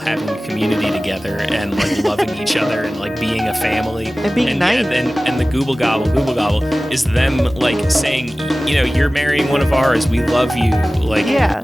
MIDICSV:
0, 0, Header, 1, 5, 480
1, 0, Start_track
1, 0, Key_signature, -6, "minor"
1, 0, Tempo, 444444
1, 62, Time_signature, 4, 2, 24, 8
1, 12462, End_track
2, 0, Start_track
2, 0, Title_t, "Synth pluck"
2, 0, Program_c, 0, 84
2, 303, Note_on_c, 0, 73, 88
2, 881, Note_off_c, 0, 73, 0
2, 908, Note_on_c, 0, 75, 83
2, 981, Note_off_c, 0, 75, 0
2, 1021, Note_on_c, 0, 75, 74
2, 1101, Note_off_c, 0, 75, 0
2, 2826, Note_on_c, 0, 75, 80
2, 2900, Note_off_c, 0, 75, 0
2, 2942, Note_on_c, 0, 75, 74
2, 3021, Note_off_c, 0, 75, 0
2, 3663, Note_on_c, 0, 78, 87
2, 3741, Note_off_c, 0, 78, 0
2, 3787, Note_on_c, 0, 78, 75
2, 3861, Note_off_c, 0, 78, 0
2, 3905, Note_on_c, 0, 78, 87
2, 3982, Note_off_c, 0, 78, 0
2, 4033, Note_on_c, 0, 78, 70
2, 4103, Note_off_c, 0, 78, 0
2, 5582, Note_on_c, 0, 78, 88
2, 5661, Note_off_c, 0, 78, 0
2, 5706, Note_on_c, 0, 78, 75
2, 5780, Note_off_c, 0, 78, 0
2, 6660, Note_on_c, 0, 75, 83
2, 6737, Note_off_c, 0, 75, 0
2, 6777, Note_on_c, 0, 75, 74
2, 6858, Note_off_c, 0, 75, 0
2, 7979, Note_on_c, 0, 73, 88
2, 8559, Note_off_c, 0, 73, 0
2, 8586, Note_on_c, 0, 75, 83
2, 8660, Note_off_c, 0, 75, 0
2, 8701, Note_on_c, 0, 75, 76
2, 8780, Note_off_c, 0, 75, 0
2, 10504, Note_on_c, 0, 75, 83
2, 10579, Note_off_c, 0, 75, 0
2, 10618, Note_on_c, 0, 75, 76
2, 10699, Note_off_c, 0, 75, 0
2, 11338, Note_on_c, 0, 78, 90
2, 11419, Note_off_c, 0, 78, 0
2, 11457, Note_on_c, 0, 78, 76
2, 11535, Note_off_c, 0, 78, 0
2, 11579, Note_on_c, 0, 78, 84
2, 11659, Note_off_c, 0, 78, 0
2, 11699, Note_on_c, 0, 78, 70
2, 11776, Note_off_c, 0, 78, 0
2, 12462, End_track
3, 0, Start_track
3, 0, Title_t, "Analog synth pad"
3, 0, Program_c, 1, 89
3, 0, Note_on_c, 1, 39, 80
3, 0, Note_on_c, 1, 51, 74
3, 0, Note_on_c, 1, 61, 72
3, 0, Note_on_c, 1, 65, 90
3, 5777, Note_off_c, 1, 39, 0
3, 5777, Note_off_c, 1, 51, 0
3, 5777, Note_off_c, 1, 61, 0
3, 5803, Note_off_c, 1, 65, 0
3, 5815, Note_on_c, 1, 61, 76
3, 5815, Note_on_c, 1, 66, 90
3, 5816, Note_on_c, 1, 39, 82
3, 5816, Note_on_c, 1, 51, 79
3, 12462, Note_off_c, 1, 39, 0
3, 12462, Note_off_c, 1, 51, 0
3, 12462, Note_off_c, 1, 61, 0
3, 12462, Note_off_c, 1, 66, 0
3, 12462, End_track
4, 0, Start_track
4, 0, Title_t, "Tonewheel organ"
4, 0, Program_c, 2, 16
4, 61, Note_on_c, 2, 51, 77
4, 179, Note_off_c, 2, 51, 0
4, 542, Note_on_c, 2, 54, 80
4, 600, Note_off_c, 2, 54, 0
4, 663, Note_on_c, 2, 56, 97
4, 769, Note_off_c, 2, 56, 0
4, 778, Note_on_c, 2, 51, 75
4, 877, Note_off_c, 2, 51, 0
4, 903, Note_on_c, 2, 49, 72
4, 995, Note_off_c, 2, 49, 0
4, 1380, Note_on_c, 2, 51, 74
4, 1486, Note_off_c, 2, 51, 0
4, 1499, Note_on_c, 2, 51, 104
4, 1611, Note_off_c, 2, 51, 0
4, 1624, Note_on_c, 2, 51, 74
4, 1680, Note_off_c, 2, 51, 0
4, 1979, Note_on_c, 2, 51, 76
4, 2098, Note_off_c, 2, 51, 0
4, 2458, Note_on_c, 2, 54, 78
4, 2518, Note_off_c, 2, 54, 0
4, 2581, Note_on_c, 2, 56, 96
4, 2688, Note_off_c, 2, 56, 0
4, 2695, Note_on_c, 2, 51, 74
4, 2795, Note_off_c, 2, 51, 0
4, 2821, Note_on_c, 2, 49, 71
4, 2915, Note_off_c, 2, 49, 0
4, 3299, Note_on_c, 2, 51, 73
4, 3403, Note_off_c, 2, 51, 0
4, 3416, Note_on_c, 2, 51, 102
4, 3530, Note_off_c, 2, 51, 0
4, 3543, Note_on_c, 2, 51, 74
4, 3599, Note_off_c, 2, 51, 0
4, 3897, Note_on_c, 2, 51, 78
4, 4017, Note_off_c, 2, 51, 0
4, 4379, Note_on_c, 2, 54, 78
4, 4439, Note_off_c, 2, 54, 0
4, 4504, Note_on_c, 2, 56, 93
4, 4609, Note_off_c, 2, 56, 0
4, 4618, Note_on_c, 2, 51, 76
4, 4717, Note_off_c, 2, 51, 0
4, 4740, Note_on_c, 2, 49, 69
4, 4834, Note_off_c, 2, 49, 0
4, 5219, Note_on_c, 2, 51, 78
4, 5324, Note_off_c, 2, 51, 0
4, 5337, Note_on_c, 2, 51, 100
4, 5448, Note_off_c, 2, 51, 0
4, 5461, Note_on_c, 2, 51, 75
4, 5518, Note_off_c, 2, 51, 0
4, 5817, Note_on_c, 2, 51, 78
4, 5937, Note_off_c, 2, 51, 0
4, 6297, Note_on_c, 2, 54, 82
4, 6357, Note_off_c, 2, 54, 0
4, 6417, Note_on_c, 2, 56, 99
4, 6526, Note_off_c, 2, 56, 0
4, 6536, Note_on_c, 2, 51, 75
4, 6636, Note_off_c, 2, 51, 0
4, 6660, Note_on_c, 2, 49, 73
4, 6754, Note_off_c, 2, 49, 0
4, 7140, Note_on_c, 2, 51, 76
4, 7246, Note_off_c, 2, 51, 0
4, 7259, Note_on_c, 2, 51, 104
4, 7366, Note_off_c, 2, 51, 0
4, 7379, Note_on_c, 2, 51, 76
4, 7437, Note_off_c, 2, 51, 0
4, 7736, Note_on_c, 2, 51, 80
4, 7856, Note_off_c, 2, 51, 0
4, 8216, Note_on_c, 2, 54, 80
4, 8277, Note_off_c, 2, 54, 0
4, 8342, Note_on_c, 2, 56, 96
4, 8448, Note_off_c, 2, 56, 0
4, 8459, Note_on_c, 2, 51, 77
4, 8558, Note_off_c, 2, 51, 0
4, 8583, Note_on_c, 2, 49, 73
4, 8676, Note_off_c, 2, 49, 0
4, 9064, Note_on_c, 2, 51, 76
4, 9168, Note_off_c, 2, 51, 0
4, 9181, Note_on_c, 2, 51, 108
4, 9291, Note_off_c, 2, 51, 0
4, 9304, Note_on_c, 2, 51, 78
4, 9359, Note_off_c, 2, 51, 0
4, 9661, Note_on_c, 2, 51, 80
4, 9779, Note_off_c, 2, 51, 0
4, 10143, Note_on_c, 2, 54, 79
4, 10200, Note_off_c, 2, 54, 0
4, 10266, Note_on_c, 2, 56, 101
4, 10370, Note_off_c, 2, 56, 0
4, 10379, Note_on_c, 2, 51, 76
4, 10478, Note_off_c, 2, 51, 0
4, 10504, Note_on_c, 2, 49, 73
4, 10596, Note_off_c, 2, 49, 0
4, 10982, Note_on_c, 2, 51, 77
4, 11086, Note_off_c, 2, 51, 0
4, 11099, Note_on_c, 2, 51, 103
4, 11208, Note_off_c, 2, 51, 0
4, 11221, Note_on_c, 2, 51, 77
4, 11278, Note_off_c, 2, 51, 0
4, 11577, Note_on_c, 2, 51, 78
4, 11697, Note_off_c, 2, 51, 0
4, 12056, Note_on_c, 2, 54, 79
4, 12117, Note_off_c, 2, 54, 0
4, 12184, Note_on_c, 2, 56, 99
4, 12289, Note_off_c, 2, 56, 0
4, 12299, Note_on_c, 2, 51, 79
4, 12398, Note_off_c, 2, 51, 0
4, 12425, Note_on_c, 2, 49, 73
4, 12462, Note_off_c, 2, 49, 0
4, 12462, End_track
5, 0, Start_track
5, 0, Title_t, "Drums"
5, 59, Note_on_c, 9, 42, 84
5, 167, Note_off_c, 9, 42, 0
5, 182, Note_on_c, 9, 38, 53
5, 290, Note_off_c, 9, 38, 0
5, 300, Note_on_c, 9, 42, 68
5, 408, Note_off_c, 9, 42, 0
5, 540, Note_on_c, 9, 42, 84
5, 648, Note_off_c, 9, 42, 0
5, 663, Note_on_c, 9, 38, 38
5, 771, Note_off_c, 9, 38, 0
5, 778, Note_on_c, 9, 38, 86
5, 778, Note_on_c, 9, 42, 65
5, 841, Note_off_c, 9, 38, 0
5, 841, Note_off_c, 9, 42, 0
5, 841, Note_on_c, 9, 38, 87
5, 841, Note_on_c, 9, 42, 64
5, 903, Note_off_c, 9, 38, 0
5, 903, Note_off_c, 9, 42, 0
5, 903, Note_on_c, 9, 38, 83
5, 903, Note_on_c, 9, 42, 64
5, 962, Note_off_c, 9, 38, 0
5, 962, Note_off_c, 9, 42, 0
5, 962, Note_on_c, 9, 38, 86
5, 962, Note_on_c, 9, 42, 62
5, 1018, Note_off_c, 9, 42, 0
5, 1018, Note_on_c, 9, 42, 81
5, 1070, Note_off_c, 9, 38, 0
5, 1126, Note_off_c, 9, 42, 0
5, 1142, Note_on_c, 9, 42, 42
5, 1250, Note_off_c, 9, 42, 0
5, 1259, Note_on_c, 9, 42, 62
5, 1367, Note_off_c, 9, 42, 0
5, 1382, Note_on_c, 9, 42, 41
5, 1490, Note_off_c, 9, 42, 0
5, 1499, Note_on_c, 9, 46, 74
5, 1607, Note_off_c, 9, 46, 0
5, 1622, Note_on_c, 9, 38, 54
5, 1730, Note_off_c, 9, 38, 0
5, 1737, Note_on_c, 9, 42, 67
5, 1845, Note_off_c, 9, 42, 0
5, 1861, Note_on_c, 9, 38, 54
5, 1969, Note_off_c, 9, 38, 0
5, 1978, Note_on_c, 9, 42, 85
5, 2086, Note_off_c, 9, 42, 0
5, 2219, Note_on_c, 9, 42, 66
5, 2327, Note_off_c, 9, 42, 0
5, 2460, Note_on_c, 9, 42, 87
5, 2568, Note_off_c, 9, 42, 0
5, 2700, Note_on_c, 9, 38, 86
5, 2700, Note_on_c, 9, 42, 63
5, 2761, Note_off_c, 9, 38, 0
5, 2761, Note_off_c, 9, 42, 0
5, 2761, Note_on_c, 9, 38, 83
5, 2761, Note_on_c, 9, 42, 67
5, 2824, Note_off_c, 9, 38, 0
5, 2824, Note_off_c, 9, 42, 0
5, 2824, Note_on_c, 9, 38, 83
5, 2824, Note_on_c, 9, 42, 63
5, 2881, Note_off_c, 9, 38, 0
5, 2881, Note_off_c, 9, 42, 0
5, 2881, Note_on_c, 9, 38, 84
5, 2881, Note_on_c, 9, 42, 65
5, 2940, Note_off_c, 9, 42, 0
5, 2940, Note_on_c, 9, 42, 80
5, 2989, Note_off_c, 9, 38, 0
5, 3048, Note_off_c, 9, 42, 0
5, 3065, Note_on_c, 9, 38, 55
5, 3173, Note_off_c, 9, 38, 0
5, 3180, Note_on_c, 9, 42, 63
5, 3288, Note_off_c, 9, 42, 0
5, 3418, Note_on_c, 9, 42, 83
5, 3526, Note_off_c, 9, 42, 0
5, 3542, Note_on_c, 9, 42, 43
5, 3650, Note_off_c, 9, 42, 0
5, 3658, Note_on_c, 9, 42, 64
5, 3766, Note_off_c, 9, 42, 0
5, 3897, Note_on_c, 9, 42, 82
5, 4005, Note_off_c, 9, 42, 0
5, 4021, Note_on_c, 9, 38, 52
5, 4129, Note_off_c, 9, 38, 0
5, 4137, Note_on_c, 9, 42, 67
5, 4245, Note_off_c, 9, 42, 0
5, 4377, Note_on_c, 9, 42, 85
5, 4485, Note_off_c, 9, 42, 0
5, 4502, Note_on_c, 9, 38, 39
5, 4610, Note_off_c, 9, 38, 0
5, 4619, Note_on_c, 9, 42, 68
5, 4727, Note_off_c, 9, 42, 0
5, 4745, Note_on_c, 9, 38, 54
5, 4853, Note_off_c, 9, 38, 0
5, 4860, Note_on_c, 9, 42, 82
5, 4968, Note_off_c, 9, 42, 0
5, 4983, Note_on_c, 9, 42, 42
5, 5091, Note_off_c, 9, 42, 0
5, 5097, Note_on_c, 9, 42, 65
5, 5205, Note_off_c, 9, 42, 0
5, 5223, Note_on_c, 9, 42, 42
5, 5331, Note_off_c, 9, 42, 0
5, 5338, Note_on_c, 9, 46, 76
5, 5446, Note_off_c, 9, 46, 0
5, 5462, Note_on_c, 9, 38, 54
5, 5570, Note_off_c, 9, 38, 0
5, 5576, Note_on_c, 9, 38, 104
5, 5576, Note_on_c, 9, 42, 78
5, 5684, Note_off_c, 9, 38, 0
5, 5684, Note_off_c, 9, 42, 0
5, 5700, Note_on_c, 9, 38, 100
5, 5700, Note_on_c, 9, 42, 75
5, 5808, Note_off_c, 9, 38, 0
5, 5808, Note_off_c, 9, 42, 0
5, 5815, Note_on_c, 9, 42, 85
5, 5816, Note_on_c, 9, 36, 107
5, 5819, Note_off_c, 9, 42, 0
5, 5819, Note_on_c, 9, 42, 32
5, 5924, Note_off_c, 9, 36, 0
5, 5927, Note_off_c, 9, 42, 0
5, 6057, Note_on_c, 9, 42, 69
5, 6059, Note_off_c, 9, 42, 0
5, 6059, Note_on_c, 9, 42, 76
5, 6167, Note_off_c, 9, 42, 0
5, 6183, Note_on_c, 9, 42, 42
5, 6291, Note_off_c, 9, 42, 0
5, 6297, Note_on_c, 9, 38, 108
5, 6297, Note_on_c, 9, 42, 86
5, 6301, Note_off_c, 9, 42, 0
5, 6301, Note_on_c, 9, 42, 33
5, 6405, Note_off_c, 9, 38, 0
5, 6409, Note_off_c, 9, 42, 0
5, 6537, Note_on_c, 9, 36, 95
5, 6538, Note_on_c, 9, 42, 69
5, 6645, Note_off_c, 9, 36, 0
5, 6646, Note_off_c, 9, 42, 0
5, 6660, Note_on_c, 9, 38, 39
5, 6662, Note_on_c, 9, 42, 42
5, 6768, Note_off_c, 9, 38, 0
5, 6770, Note_off_c, 9, 42, 0
5, 6776, Note_on_c, 9, 42, 84
5, 6777, Note_off_c, 9, 42, 0
5, 6777, Note_on_c, 9, 42, 32
5, 6885, Note_off_c, 9, 42, 0
5, 6898, Note_on_c, 9, 38, 56
5, 7006, Note_off_c, 9, 38, 0
5, 7016, Note_on_c, 9, 36, 91
5, 7017, Note_on_c, 9, 42, 64
5, 7124, Note_off_c, 9, 36, 0
5, 7125, Note_off_c, 9, 42, 0
5, 7141, Note_on_c, 9, 42, 42
5, 7249, Note_off_c, 9, 42, 0
5, 7256, Note_on_c, 9, 38, 113
5, 7256, Note_on_c, 9, 42, 83
5, 7257, Note_off_c, 9, 42, 0
5, 7257, Note_on_c, 9, 42, 33
5, 7364, Note_off_c, 9, 38, 0
5, 7365, Note_off_c, 9, 42, 0
5, 7381, Note_on_c, 9, 42, 43
5, 7489, Note_off_c, 9, 42, 0
5, 7496, Note_on_c, 9, 42, 70
5, 7499, Note_off_c, 9, 42, 0
5, 7499, Note_on_c, 9, 42, 76
5, 7607, Note_off_c, 9, 42, 0
5, 7621, Note_on_c, 9, 36, 91
5, 7621, Note_on_c, 9, 42, 45
5, 7729, Note_off_c, 9, 36, 0
5, 7729, Note_off_c, 9, 42, 0
5, 7736, Note_on_c, 9, 42, 33
5, 7737, Note_on_c, 9, 36, 107
5, 7739, Note_off_c, 9, 42, 0
5, 7739, Note_on_c, 9, 42, 87
5, 7845, Note_off_c, 9, 36, 0
5, 7847, Note_off_c, 9, 42, 0
5, 7862, Note_on_c, 9, 38, 55
5, 7970, Note_off_c, 9, 38, 0
5, 7977, Note_on_c, 9, 42, 75
5, 7978, Note_on_c, 9, 36, 96
5, 7980, Note_off_c, 9, 42, 0
5, 7980, Note_on_c, 9, 42, 71
5, 8086, Note_off_c, 9, 36, 0
5, 8088, Note_off_c, 9, 42, 0
5, 8102, Note_on_c, 9, 42, 43
5, 8210, Note_off_c, 9, 42, 0
5, 8218, Note_on_c, 9, 38, 112
5, 8218, Note_on_c, 9, 42, 88
5, 8219, Note_off_c, 9, 42, 0
5, 8219, Note_on_c, 9, 42, 33
5, 8326, Note_off_c, 9, 38, 0
5, 8327, Note_off_c, 9, 42, 0
5, 8343, Note_on_c, 9, 38, 41
5, 8451, Note_off_c, 9, 38, 0
5, 8457, Note_on_c, 9, 42, 76
5, 8459, Note_off_c, 9, 42, 0
5, 8459, Note_on_c, 9, 36, 93
5, 8459, Note_on_c, 9, 42, 68
5, 8567, Note_off_c, 9, 36, 0
5, 8567, Note_off_c, 9, 42, 0
5, 8583, Note_on_c, 9, 42, 43
5, 8584, Note_on_c, 9, 38, 54
5, 8691, Note_off_c, 9, 42, 0
5, 8692, Note_off_c, 9, 38, 0
5, 8700, Note_on_c, 9, 42, 32
5, 8702, Note_off_c, 9, 42, 0
5, 8702, Note_on_c, 9, 42, 87
5, 8810, Note_off_c, 9, 42, 0
5, 8825, Note_on_c, 9, 42, 42
5, 8933, Note_off_c, 9, 42, 0
5, 8939, Note_on_c, 9, 42, 78
5, 8940, Note_off_c, 9, 42, 0
5, 8940, Note_on_c, 9, 42, 67
5, 9048, Note_off_c, 9, 42, 0
5, 9066, Note_on_c, 9, 42, 43
5, 9067, Note_off_c, 9, 42, 0
5, 9067, Note_on_c, 9, 42, 43
5, 9175, Note_off_c, 9, 42, 0
5, 9181, Note_on_c, 9, 38, 109
5, 9181, Note_on_c, 9, 46, 75
5, 9184, Note_on_c, 9, 42, 32
5, 9289, Note_off_c, 9, 38, 0
5, 9289, Note_off_c, 9, 46, 0
5, 9292, Note_off_c, 9, 42, 0
5, 9304, Note_on_c, 9, 38, 56
5, 9412, Note_off_c, 9, 38, 0
5, 9419, Note_on_c, 9, 42, 68
5, 9420, Note_on_c, 9, 36, 94
5, 9423, Note_off_c, 9, 42, 0
5, 9423, Note_on_c, 9, 42, 76
5, 9528, Note_off_c, 9, 36, 0
5, 9531, Note_off_c, 9, 42, 0
5, 9544, Note_on_c, 9, 38, 54
5, 9549, Note_on_c, 9, 42, 44
5, 9652, Note_off_c, 9, 38, 0
5, 9657, Note_off_c, 9, 42, 0
5, 9660, Note_on_c, 9, 36, 108
5, 9660, Note_on_c, 9, 42, 88
5, 9664, Note_off_c, 9, 42, 0
5, 9664, Note_on_c, 9, 42, 31
5, 9768, Note_off_c, 9, 36, 0
5, 9772, Note_off_c, 9, 42, 0
5, 9899, Note_on_c, 9, 42, 70
5, 9905, Note_off_c, 9, 42, 0
5, 9905, Note_on_c, 9, 42, 72
5, 10013, Note_off_c, 9, 42, 0
5, 10031, Note_on_c, 9, 42, 42
5, 10138, Note_off_c, 9, 42, 0
5, 10138, Note_on_c, 9, 38, 114
5, 10138, Note_on_c, 9, 42, 86
5, 10149, Note_off_c, 9, 42, 0
5, 10149, Note_on_c, 9, 42, 32
5, 10246, Note_off_c, 9, 38, 0
5, 10257, Note_off_c, 9, 42, 0
5, 10379, Note_on_c, 9, 42, 69
5, 10380, Note_on_c, 9, 36, 98
5, 10382, Note_off_c, 9, 42, 0
5, 10382, Note_on_c, 9, 42, 76
5, 10488, Note_off_c, 9, 36, 0
5, 10490, Note_off_c, 9, 42, 0
5, 10506, Note_on_c, 9, 38, 41
5, 10507, Note_on_c, 9, 42, 42
5, 10614, Note_off_c, 9, 38, 0
5, 10615, Note_off_c, 9, 42, 0
5, 10620, Note_on_c, 9, 42, 86
5, 10624, Note_off_c, 9, 42, 0
5, 10624, Note_on_c, 9, 42, 32
5, 10732, Note_off_c, 9, 42, 0
5, 10745, Note_on_c, 9, 38, 57
5, 10853, Note_off_c, 9, 38, 0
5, 10860, Note_on_c, 9, 36, 89
5, 10860, Note_on_c, 9, 42, 64
5, 10862, Note_off_c, 9, 42, 0
5, 10862, Note_on_c, 9, 42, 78
5, 10968, Note_off_c, 9, 36, 0
5, 10970, Note_off_c, 9, 42, 0
5, 10988, Note_on_c, 9, 42, 43
5, 11096, Note_off_c, 9, 42, 0
5, 11099, Note_on_c, 9, 38, 112
5, 11099, Note_on_c, 9, 42, 87
5, 11104, Note_off_c, 9, 42, 0
5, 11104, Note_on_c, 9, 42, 33
5, 11207, Note_off_c, 9, 38, 0
5, 11212, Note_off_c, 9, 42, 0
5, 11222, Note_on_c, 9, 42, 43
5, 11330, Note_off_c, 9, 42, 0
5, 11339, Note_on_c, 9, 42, 69
5, 11346, Note_off_c, 9, 42, 0
5, 11346, Note_on_c, 9, 42, 74
5, 11454, Note_off_c, 9, 42, 0
5, 11463, Note_on_c, 9, 36, 89
5, 11470, Note_on_c, 9, 42, 44
5, 11571, Note_off_c, 9, 36, 0
5, 11578, Note_off_c, 9, 42, 0
5, 11578, Note_on_c, 9, 42, 88
5, 11579, Note_on_c, 9, 36, 108
5, 11586, Note_off_c, 9, 42, 0
5, 11586, Note_on_c, 9, 42, 31
5, 11687, Note_off_c, 9, 36, 0
5, 11694, Note_off_c, 9, 42, 0
5, 11703, Note_on_c, 9, 38, 55
5, 11811, Note_off_c, 9, 38, 0
5, 11816, Note_on_c, 9, 42, 71
5, 11818, Note_on_c, 9, 36, 99
5, 11824, Note_off_c, 9, 42, 0
5, 11824, Note_on_c, 9, 42, 71
5, 11926, Note_off_c, 9, 36, 0
5, 11932, Note_off_c, 9, 42, 0
5, 11948, Note_on_c, 9, 42, 40
5, 12056, Note_off_c, 9, 42, 0
5, 12057, Note_on_c, 9, 38, 120
5, 12057, Note_on_c, 9, 42, 85
5, 12064, Note_off_c, 9, 42, 0
5, 12064, Note_on_c, 9, 42, 32
5, 12165, Note_off_c, 9, 38, 0
5, 12172, Note_off_c, 9, 42, 0
5, 12182, Note_on_c, 9, 38, 41
5, 12290, Note_off_c, 9, 38, 0
5, 12296, Note_on_c, 9, 42, 68
5, 12298, Note_on_c, 9, 36, 95
5, 12302, Note_off_c, 9, 42, 0
5, 12302, Note_on_c, 9, 42, 75
5, 12406, Note_off_c, 9, 36, 0
5, 12410, Note_off_c, 9, 42, 0
5, 12421, Note_on_c, 9, 38, 55
5, 12426, Note_on_c, 9, 42, 41
5, 12462, Note_off_c, 9, 38, 0
5, 12462, Note_off_c, 9, 42, 0
5, 12462, End_track
0, 0, End_of_file